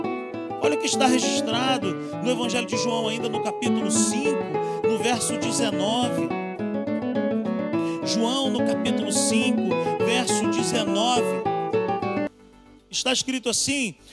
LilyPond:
\new Staff \with { instrumentName = "Nylon-string guitar" } { \time 6/8 \key d \major \tempo 4. = 69 << { fis'8 e'16 g'16 a'8 g'16 e'16 fis'16 d'16 e'16 cis'16 | d'4. b'8 a'16 fis'16 gis'8 | \key e \mixolydian fis'16 d'16 e'16 gis'16 a'16 fis'16 gis'8 a'16 gis'16 fis'16 d'16 | e'16 cis'16 d'16 b16 cis'16 e'16 fis'8 e'16 cis'16 d'16 b16 |
cis'16 a16 b16 d'16 e'8 dis'4 cis'8 | b16 d'16 cis'16 a16 b16 fis'16 b'16 gis'16 a'16 fis'16 gis'16 e'16 | \key e \dorian fis'16 d'16 e'8 a'8 g'8 a'16 g'16 fis'16 d'16 | } \\ { b4. a8 cis'8 cis8 | d8 e8 fis8 d4. | a8 gis8 fis8 e8 d8 e8 | cis8 d8 e8 fis8 gis8 a8 |
gis8 fis8 e8 fis8. gis16 a16 fis16 | gis4. e8 fis8 gis8 | e8 g8 fis8 e8 fis8 g8 | } >> }